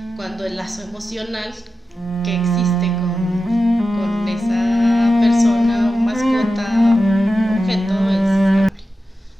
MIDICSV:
0, 0, Header, 1, 2, 480
1, 0, Start_track
1, 0, Tempo, 1583113
1, 589, Tempo, 1234568
1, 590, Time_signature, 4, 2, 24, 8
1, 1549, Tempo, 1158301
1, 3320, End_track
2, 0, Start_track
2, 0, Title_t, "Cello"
2, 0, Program_c, 0, 42
2, 0, Note_on_c, 0, 57, 56
2, 352, Note_off_c, 0, 57, 0
2, 587, Note_on_c, 0, 53, 73
2, 1059, Note_off_c, 0, 53, 0
2, 1065, Note_on_c, 0, 54, 67
2, 1183, Note_on_c, 0, 58, 65
2, 1192, Note_off_c, 0, 54, 0
2, 1308, Note_on_c, 0, 56, 70
2, 1310, Note_off_c, 0, 58, 0
2, 1542, Note_on_c, 0, 58, 76
2, 1545, Note_off_c, 0, 56, 0
2, 2261, Note_off_c, 0, 58, 0
2, 2263, Note_on_c, 0, 60, 69
2, 2380, Note_off_c, 0, 60, 0
2, 2382, Note_on_c, 0, 56, 63
2, 2495, Note_on_c, 0, 58, 80
2, 2503, Note_off_c, 0, 56, 0
2, 2613, Note_on_c, 0, 55, 77
2, 2618, Note_off_c, 0, 58, 0
2, 2735, Note_on_c, 0, 57, 80
2, 2739, Note_off_c, 0, 55, 0
2, 2855, Note_on_c, 0, 54, 72
2, 2863, Note_off_c, 0, 57, 0
2, 2978, Note_on_c, 0, 55, 86
2, 2983, Note_off_c, 0, 54, 0
2, 3320, Note_off_c, 0, 55, 0
2, 3320, End_track
0, 0, End_of_file